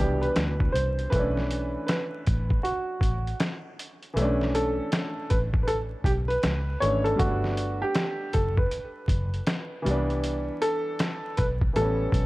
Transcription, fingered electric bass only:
0.00 0.29 C2 medium
0.36 0.68 D2 loud
0.74 1.06 C2 medium
1.12 1.75 B1 medium
2.27 2.58 A1 loud
3.01 3.33 A1 medium
4.16 4.79 B1 loud
5.31 5.94 A1 medium
6.04 6.36 B1 medium
6.44 6.75 C#2 medium
6.82 7.13 G#1 medium
7.20 7.83 G1 medium
8.35 8.66 F#1 medium
9.08 9.40 F#1 medium
9.86 10.49 C2 medium
11.39 11.70 B1 medium
11.76 12.07 A1 medium
12.12 12.26 B1 medium

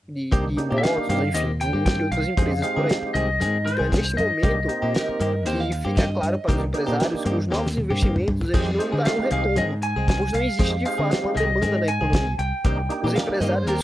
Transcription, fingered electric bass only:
0.32 0.56 C2 medium
0.72 0.83 A#2 medium
0.98 muted fingered electric bass stroke soft
1.09 1.35 G2 medium
1.35 1.71 D#2 medium
1.74 2.13 G2 medium
2.11 2.24 C2 medium
2.38 2.61 F2 medium
2.77 2.88 D3 medium
3.02 muted fingered electric bass stroke soft
3.15 3.42 C2 medium
3.40 3.77 G#2 medium
3.80 4.19 C2 medium
4.18 4.30 G2 medium
4.43 4.67 C2 medium
4.82 4.94 A#2 medium
5.09 muted fingered electric bass stroke soft
5.20 5.46 G2 medium
5.46 5.82 D#2 medium
5.85 6.20 G2 medium
6.23 6.35 G2 medium
6.49 6.72 C2 loud
6.88 6.99 A#2 medium
7.14 muted fingered electric bass stroke soft
7.26 7.51 G2 medium
7.51 7.87 D#2 medium
7.90 8.25 G2 medium
8.28 8.41 G2 medium
8.54 8.78 F2 medium
8.93 9.04 D3 medium
9.19 muted fingered electric bass stroke soft
9.31 9.59 C2 medium
9.57 9.93 G#2 medium
9.96 10.31 C2 medium
10.34 10.47 C2 medium
10.59 10.83 F2 medium
10.99 11.10 D3 medium
11.24 muted fingered electric bass stroke soft
11.36 11.63 C2 medium
11.62 11.98 G#2 medium
12.01 12.36 C2 medium
12.39 12.51 C2 medium
12.65 12.88 C2 medium
13.04 13.15 A#2 medium
13.29 muted fingered electric bass stroke soft
13.41 13.67 G2 medium
13.67 13.81 D#2 loud

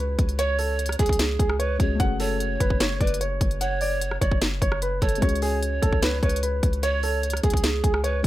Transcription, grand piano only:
0.00 0.36 B4 medium
0.39 0.54 C#5 loud
0.59 0.74 A4 medium
0.99 1.14 G#4 medium
1.39 1.55 G#4 medium
1.59 1.75 C#5 medium
2.00 2.15 F#5 medium
2.20 2.35 A4 medium
2.60 2.75 B4 medium
2.80 2.96 C#5 medium
3.01 3.16 D5 medium
3.21 3.59 C#5 medium
3.61 3.76 F#5 medium
3.81 3.97 D5 medium
4.21 4.37 C#5 medium
4.62 4.77 C#5 medium
4.82 4.97 B4 medium
5.02 5.17 A4 medium
5.22 5.37 C#5 medium
5.42 5.58 G#4 medium
5.82 5.97 A4 medium
6.02 6.18 B4 medium
6.23 6.38 C#5 medium
6.43 6.81 B4 medium
6.83 6.98 C#5 loud
7.03 7.19 A4 medium
7.44 7.59 G#4 medium
7.84 7.99 G#4 medium
8.04 8.19 C#5 medium

